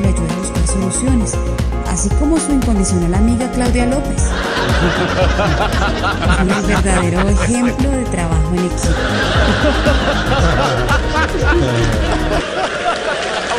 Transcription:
<<
  \new Staff \with { instrumentName = "Grand piano" } { \time 4/4 \key aes \mixolydian \tempo 4 = 116 <aes' c''>16 r16 <aes' c''>8 r16 <aes' c''>8 r16 <aes' c''>16 r16 <aes' c''>8 r16 <f' aes'>8 r16 | <f' aes'>16 r16 <f' aes'>8 r16 <f' aes'>8 r16 <f' aes'>16 r16 <f' aes'>8 r16 <des' f'>8 r16 | <ges' bes'>16 r16 <ges' bes'>8 r16 <ges' bes'>8 r16 <f' aes'>16 r16 <des' f'>8 r16 <ges ees'>8 r16 | <aes' c''>16 r16 <aes' c''>8 r16 <aes' c''>8 r16 <aes' c''>16 r16 <aes' c''>8 r16 <c' aes'>8 r16 |
<c' aes'>16 r16 <c' aes'>8 r16 <c' aes'>8 r16 <c' aes'>16 r16 <c' aes'>8 r16 <aes f'>8 r16 | <ges' bes'>16 r16 <ges' bes'>8 r16 <ges' bes'>8 r16 <ges' bes'>16 r16 <ges' bes'>8 r16 <ees' ges'>8 r16 | }
  \new Staff \with { instrumentName = "Synth arpeggio sound" } { \time 4/4 \key aes \mixolydian r16 bes'16 f'16 des'16 r16 c'16 bes16 bes'16 r16 bes'16 f'16 des'16 r16 c'16 bes16 bes'16 | r16 aes'16 ges'16 des'16 r16 bes16 aes16 aes'16 r16 aes'16 ges'16 des'16 r16 bes16 aes16 aes'16 | r16 aes'16 ges'16 des'16 r16 bes16 aes16 aes'16 r16 aes'16 ges'16 des'16 r16 bes16 aes16 aes'16 | r16 c''16 aes'16 ees'16 r16 c'16 aes16 c''16 r16 c''16 aes'16 ees'16 r16 c'16 aes16 c''16 |
r16 c''16 aes'16 ees'16 r16 c'16 aes16 c''16 r16 c''16 aes'16 ees'16 r16 c'16 aes16 c''16 | r16 ees''16 bes'16 ges'16 r16 ees'16 bes16 ees''16 r16 ees''16 bes'16 ges'16 r16 ees'16 bes16 ees''16 | }
  \new Staff \with { instrumentName = "String section" } { \time 4/4 \key aes \mixolydian << { <bes f' des''>1 | <ges des' bes'>1~ | <ges des' bes'>1 | c'1~ |
c'1 | <ees bes'>1 | } \\ { c''1 | aes'1~ | aes'1 | ees'1 |
ges'1~ | ges'1 | } >> }
  \new Staff \with { instrumentName = "Analog synth bass" } { \clef bass \time 4/4 \key aes \mixolydian bes,,16 bes,,16 r16 bes,,16 bes,,16 bes,,16 bes,16 bes,,16 bes,,16 bes,16 r16 bes,,16 bes,,16 bes,,16 bes,,16 bes,,16 | ges,,16 ges,,16 r16 ges,,16 ges,,16 ges,,16 ges,16 ges,,16 ges,,16 ges,16 r16 ges,,16 ges,,16 ges,,16 ges,,16 ges,,16 | ges,,16 ges,,16 r16 ges,,16 ges,,16 ges,,16 ges,16 ges,,16 ges,,16 ges,16 r16 ges,,16 ges,,16 ges,,16 ges,,16 ges,,16 | aes,,16 aes,,16 r16 aes,,16 aes,,16 aes,,16 aes,16 aes,,16 aes,,16 aes,16 r16 aes,,16 aes,,16 aes,,16 aes,,16 aes,,16 |
aes,,16 aes,,16 r16 aes,,16 aes,,16 aes,,16 aes,16 aes,,16 aes,,16 aes,16 r16 aes,,16 aes,,16 aes,,16 aes,,16 aes,,16 | ees,,16 ees,,16 r16 ees,,16 ees,,16 ees,,16 ees,16 ees,,16 ees,,16 ees,16 r16 ees,,16 ees,,16 ees,,16 ees,,16 ees,,16 | }
  \new DrumStaff \with { instrumentName = "Drums" } \drummode { \time 4/4 <hh bd>16 hh16 <hc hh sn>16 hh16 <hc hh bd sn>16 hh16 hh16 hh16 <hh bd>16 hh16 <hh bd>16 hh16 <hc hh bd sn>16 hh16 hh16 hh16 | <hh bd>16 hh16 <hc hh sn>16 hh16 <hc hh bd sn>16 hh16 hh16 hh16 <hh bd>16 hh16 hh16 hh16 <hc hh bd sn>16 hh16 hh16 hh16 | <hh bd>16 hh16 <hc hh sn>16 hh16 <hc hh bd sn>16 hh16 hh16 hh16 <hh bd>16 hh16 <hh bd>16 hh16 <hc hh bd sn>16 hh16 hh16 hh16 | <hh bd>16 hh16 <hc hh sn>16 hh16 <hc hh bd sn>16 hh16 hh16 hh16 <hh bd>16 hh16 hh16 hh16 <hc hh bd sn>16 hh16 hh16 hh16 |
<hh bd>16 hh16 <hc hh sn>16 hh16 <hc hh bd sn>16 hh16 hh16 hh16 <hh bd>16 hh16 <hh bd>16 hh16 <hc hh bd sn>16 hh16 hh16 hh16 | <hh bd>16 hh16 <hc hh sn>16 hh16 <hc hh bd sn>16 hh16 hh16 hh16 <hh bd>16 hh16 hh16 hh16 <hc hh bd sn>16 hh16 hh16 hh16 | }
>>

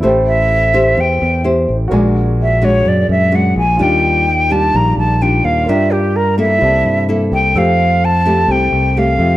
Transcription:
<<
  \new Staff \with { instrumentName = "Flute" } { \time 4/4 \key a \phrygian \tempo 4 = 128 r8 e''4. g''4 r4 | r4 e''8 cis''8 d''8 e''8 fis''8 aes''8 | g''4. a''8 bes''8 a''8 g''8 f''8 | e''8 g'8 bes'8 e''4. r8 g''8 |
f''4 a''4 g''4 f''4 | }
  \new Staff \with { instrumentName = "Grand piano" } { \time 4/4 \key a \phrygian <e' a' c'' g''>1 | <fis' bes' d'' aes''>1 | <ees' f' d'' g''>1 | <f' bes' d'' g''>2 <e' d'' a''>2 |
<a' g'' e'''>2.~ <a' g'' e'''>8 <f' a' e'' g''>8 | }
  \new Staff \with { instrumentName = "Nylon-string guitar" } { \time 4/4 \key a \phrygian << { <e' g' c''>4 r8 <e' g' c''>4. <e' g' c''>8 r8 | <aes d' fis'>4. <aes d' fis'>4. <aes d' fis'>8 r8 | <g d' f'>4 r8 <g d' f'>4. <g d' f'>4 | <d' f' bes'>4 r8 <bes e' a'>4. <bes e' a'>4 |
<a g'>4 r8 <a e' g'>4. <a g'>8 r8 | } \\ { a2 e2 | bes,2 bes,2 | ees2 bes,2 | g2 c2 |
f2 c2 | } >> }
  \new Staff \with { instrumentName = "Fingered electric bass" } { \clef bass \time 4/4 \key a \phrygian a,,2 e,8 e,4 a,,8 | bes,,2 fis,8 fis,4 bes,,8 | ees,2 bes,,8 bes,,4 ees,8 | g,2 c,8 g,4 c,8 |
f,2 c,8 c,4 f,8 | }
>>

